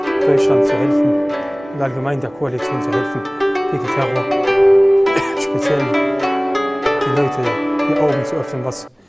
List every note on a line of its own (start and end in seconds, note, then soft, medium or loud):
0.03 0.65 G2 soft
0.03 0.66 G3 soft
0.03 0.67 B3 soft
0.03 0.21 E4 medium
0.21 0.37 C#4 medium
0.37 0.68 D4 medium
0.65 1.28 A2 soft
0.65 1.30 E3 soft
0.65 1.31 A3 soft
0.65 1.31 D4 medium
1.29 2.56 A2 soft
1.29 2.57 E3 soft
1.29 2.58 A3 soft
1.33 2.26 C#4 soft
2.58 3.82 D3 soft
2.58 3.82 F#3 soft
2.58 3.83 A3 soft
2.58 2.93 F#4 medium
2.92 3.24 G4 medium
3.25 3.40 A4 medium
3.40 3.57 G4 medium
3.55 3.85 F#4 medium
3.84 4.44 C3 soft
3.84 4.44 F#3 soft
3.84 4.01 A3 soft
3.84 4.03 E4 medium
4.01 4.17 C4 medium
4.16 4.31 D4 medium
4.31 4.47 F#4 medium
4.43 5.60 B2 medium
4.43 5.61 G3 soft
4.43 5.62 B3 soft
4.43 5.05 G4 medium
5.06 5.35 E4 medium
5.37 5.65 D4 medium
5.62 6.21 C#3 medium
5.62 6.20 G3 medium
5.62 5.80 C#4 medium
5.80 5.93 D4 medium
5.94 6.23 E4 medium
6.19 6.82 F#2 medium
6.19 6.82 A3 medium
6.19 6.83 C#4 medium
6.19 6.53 F#4 medium
6.55 6.85 G#4 medium
6.83 7.45 B2 medium
6.83 7.45 A3 medium
6.83 7.16 D4 medium
6.83 7.01 A4 loud
7.01 7.17 G#4 medium
7.16 7.46 F#4 medium
7.43 8.08 E3 medium
7.43 8.09 G#3 soft
7.43 7.78 D4 soft
7.43 7.78 E4 medium
7.79 7.96 D4 medium
7.96 8.12 B3 medium
8.08 8.88 A2 soft
8.08 8.88 A3 soft
8.08 8.88 C#4 medium